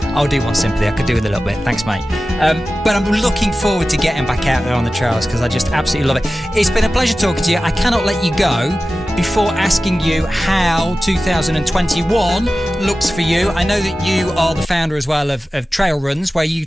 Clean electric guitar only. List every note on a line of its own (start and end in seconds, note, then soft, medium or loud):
0.03 0.21 A4 medium
0.21 0.57 G#4 medium
0.60 0.96 A4 medium
0.97 1.33 C#5 medium
1.35 1.71 B4 medium
1.73 2.09 A4 medium
2.10 2.28 G#4 medium
2.29 2.65 B4 medium
2.67 3.03 G#4 medium
3.04 3.40 B4 medium
3.42 3.78 G#4 medium
3.80 4.16 F#4 medium
4.17 4.53 G#4 medium
4.56 4.74 B4 medium
4.74 5.10 A4 medium
5.12 5.48 B4 medium
5.50 5.86 C#5 medium
5.88 6.23 B4 medium
6.26 6.61 A4 medium
6.62 6.80 G#4 medium
6.81 7.17 B4 medium
7.19 7.55 G#4 medium
7.57 7.93 B4 medium
7.94 8.30 G#4 medium
8.32 8.68 F#4 medium
8.70 9.06 G#4 medium
9.07 9.25 A4 medium
9.26 9.62 G#4 medium
9.65 10.01 A4 medium
10.02 10.38 C#5 medium
10.40 10.76 B4 medium
10.77 11.14 A4 medium
11.15 11.34 G#4 medium
11.34 11.70 B4 medium
11.72 12.08 G#4 medium
12.09 12.46 B4 medium
12.47 12.84 F#4 medium
12.85 13.21 F#4 medium
13.24 13.59 B4 medium
13.61 13.79 B4 medium
13.80 14.16 A4 medium
14.18 14.54 B4 medium
14.56 14.65 C#5 medium